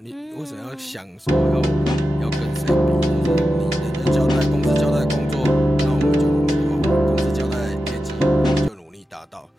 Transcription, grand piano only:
0, 0, Header, 1, 2, 480
1, 0, Start_track
1, 0, Tempo, 346220
1, 1787, Time_signature, 4, 2, 24, 8
1, 12034, End_track
2, 0, Start_track
2, 0, Title_t, "Grand piano"
2, 0, Program_c, 0, 0
2, 1755, Note_on_c, 0, 38, 41
2, 1762, Note_on_c, 0, 50, 39
2, 1781, Note_on_c, 0, 53, 38
2, 1800, Note_on_c, 0, 55, 37
2, 1810, Note_on_c, 0, 64, 38
2, 1821, Note_on_c, 0, 72, 47
2, 3686, Note_off_c, 0, 38, 0
2, 3688, Note_off_c, 0, 50, 0
2, 3698, Note_off_c, 0, 55, 0
2, 3699, Note_off_c, 0, 53, 0
2, 3707, Note_off_c, 0, 64, 0
2, 3707, Note_on_c, 0, 38, 44
2, 3708, Note_on_c, 0, 50, 39
2, 3713, Note_off_c, 0, 72, 0
2, 3718, Note_on_c, 0, 55, 40
2, 3720, Note_on_c, 0, 53, 38
2, 3728, Note_on_c, 0, 64, 38
2, 3733, Note_on_c, 0, 72, 44
2, 4480, Note_off_c, 0, 50, 0
2, 4501, Note_on_c, 0, 50, 35
2, 4516, Note_on_c, 0, 52, 32
2, 4530, Note_on_c, 0, 62, 32
2, 4545, Note_on_c, 0, 71, 39
2, 5597, Note_off_c, 0, 38, 0
2, 5601, Note_off_c, 0, 50, 0
2, 5613, Note_off_c, 0, 55, 0
2, 5618, Note_off_c, 0, 72, 0
2, 5618, Note_on_c, 0, 38, 41
2, 5619, Note_off_c, 0, 64, 0
2, 5622, Note_on_c, 0, 50, 37
2, 5632, Note_off_c, 0, 52, 0
2, 5634, Note_off_c, 0, 53, 0
2, 5634, Note_on_c, 0, 55, 38
2, 5639, Note_off_c, 0, 62, 0
2, 5639, Note_on_c, 0, 64, 39
2, 5639, Note_on_c, 0, 72, 45
2, 5647, Note_off_c, 0, 71, 0
2, 6418, Note_on_c, 0, 52, 35
2, 6432, Note_on_c, 0, 57, 32
2, 6448, Note_on_c, 0, 67, 30
2, 6465, Note_on_c, 0, 74, 39
2, 7508, Note_off_c, 0, 38, 0
2, 7523, Note_off_c, 0, 50, 0
2, 7528, Note_on_c, 0, 38, 44
2, 7542, Note_off_c, 0, 55, 0
2, 7543, Note_off_c, 0, 52, 0
2, 7544, Note_on_c, 0, 50, 38
2, 7549, Note_off_c, 0, 64, 0
2, 7550, Note_off_c, 0, 57, 0
2, 7553, Note_off_c, 0, 72, 0
2, 7558, Note_off_c, 0, 67, 0
2, 7562, Note_on_c, 0, 55, 38
2, 7566, Note_off_c, 0, 74, 0
2, 7570, Note_on_c, 0, 64, 40
2, 7594, Note_on_c, 0, 72, 47
2, 8302, Note_off_c, 0, 50, 0
2, 8323, Note_on_c, 0, 50, 34
2, 8339, Note_on_c, 0, 52, 34
2, 8351, Note_on_c, 0, 62, 32
2, 8361, Note_on_c, 0, 69, 37
2, 9387, Note_off_c, 0, 38, 0
2, 9408, Note_on_c, 0, 38, 38
2, 9418, Note_off_c, 0, 50, 0
2, 9438, Note_on_c, 0, 50, 38
2, 9451, Note_off_c, 0, 55, 0
2, 9468, Note_off_c, 0, 52, 0
2, 9471, Note_on_c, 0, 55, 39
2, 9474, Note_off_c, 0, 62, 0
2, 9478, Note_off_c, 0, 64, 0
2, 9479, Note_off_c, 0, 69, 0
2, 9490, Note_off_c, 0, 72, 0
2, 9507, Note_on_c, 0, 64, 39
2, 9533, Note_on_c, 0, 65, 34
2, 9569, Note_on_c, 0, 72, 45
2, 11348, Note_off_c, 0, 50, 0
2, 11352, Note_off_c, 0, 38, 0
2, 11358, Note_off_c, 0, 55, 0
2, 11358, Note_off_c, 0, 64, 0
2, 11363, Note_off_c, 0, 65, 0
2, 11367, Note_off_c, 0, 72, 0
2, 11369, Note_on_c, 0, 50, 38
2, 11373, Note_on_c, 0, 38, 39
2, 11379, Note_on_c, 0, 55, 41
2, 11379, Note_on_c, 0, 64, 38
2, 11383, Note_on_c, 0, 65, 40
2, 11388, Note_on_c, 0, 72, 49
2, 12034, Note_off_c, 0, 38, 0
2, 12034, Note_off_c, 0, 50, 0
2, 12034, Note_off_c, 0, 55, 0
2, 12034, Note_off_c, 0, 64, 0
2, 12034, Note_off_c, 0, 65, 0
2, 12034, Note_off_c, 0, 72, 0
2, 12034, End_track
0, 0, End_of_file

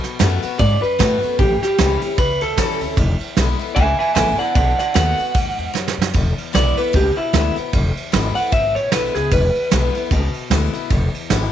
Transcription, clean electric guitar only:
0, 0, Header, 1, 2, 480
1, 0, Start_track
1, 0, Tempo, 396563
1, 1681, Time_signature, 4, 2, 24, 8
1, 13932, End_track
2, 0, Start_track
2, 0, Title_t, "Clean electric guitar"
2, 0, Program_c, 0, 27
2, 720, Note_on_c, 0, 74, 104
2, 988, Note_off_c, 0, 74, 0
2, 993, Note_on_c, 0, 71, 97
2, 1656, Note_off_c, 0, 71, 0
2, 1684, Note_on_c, 0, 67, 106
2, 1954, Note_off_c, 0, 67, 0
2, 1969, Note_on_c, 0, 67, 99
2, 2625, Note_off_c, 0, 67, 0
2, 2645, Note_on_c, 0, 71, 97
2, 2914, Note_off_c, 0, 71, 0
2, 2927, Note_on_c, 0, 69, 111
2, 3583, Note_off_c, 0, 69, 0
2, 4536, Note_on_c, 0, 76, 99
2, 4547, Note_on_c, 0, 80, 110
2, 4813, Note_off_c, 0, 76, 0
2, 4818, Note_off_c, 0, 80, 0
2, 4827, Note_on_c, 0, 76, 90
2, 4832, Note_on_c, 0, 80, 99
2, 5000, Note_off_c, 0, 76, 0
2, 5010, Note_off_c, 0, 80, 0
2, 5015, Note_on_c, 0, 76, 86
2, 5025, Note_on_c, 0, 80, 97
2, 5287, Note_off_c, 0, 76, 0
2, 5303, Note_off_c, 0, 80, 0
2, 5305, Note_on_c, 0, 74, 86
2, 5315, Note_on_c, 0, 78, 100
2, 5492, Note_off_c, 0, 74, 0
2, 5497, Note_off_c, 0, 78, 0
2, 5506, Note_on_c, 0, 74, 95
2, 5511, Note_on_c, 0, 78, 106
2, 5773, Note_off_c, 0, 74, 0
2, 5787, Note_off_c, 0, 78, 0
2, 5792, Note_on_c, 0, 74, 78
2, 5803, Note_on_c, 0, 78, 97
2, 5979, Note_off_c, 0, 78, 0
2, 5982, Note_off_c, 0, 74, 0
2, 5994, Note_on_c, 0, 78, 123
2, 6928, Note_off_c, 0, 78, 0
2, 7924, Note_on_c, 0, 74, 80
2, 8193, Note_off_c, 0, 74, 0
2, 8199, Note_on_c, 0, 71, 73
2, 8394, Note_off_c, 0, 71, 0
2, 8414, Note_on_c, 0, 67, 77
2, 8679, Note_off_c, 0, 67, 0
2, 8680, Note_on_c, 0, 64, 94
2, 9146, Note_off_c, 0, 64, 0
2, 10110, Note_on_c, 0, 78, 103
2, 10309, Note_off_c, 0, 78, 0
2, 10316, Note_on_c, 0, 76, 91
2, 10590, Note_off_c, 0, 76, 0
2, 10593, Note_on_c, 0, 73, 92
2, 10790, Note_off_c, 0, 73, 0
2, 10807, Note_on_c, 0, 71, 79
2, 11070, Note_on_c, 0, 68, 94
2, 11075, Note_off_c, 0, 71, 0
2, 11269, Note_off_c, 0, 68, 0
2, 11286, Note_on_c, 0, 71, 94
2, 12214, Note_off_c, 0, 71, 0
2, 13932, End_track
0, 0, End_of_file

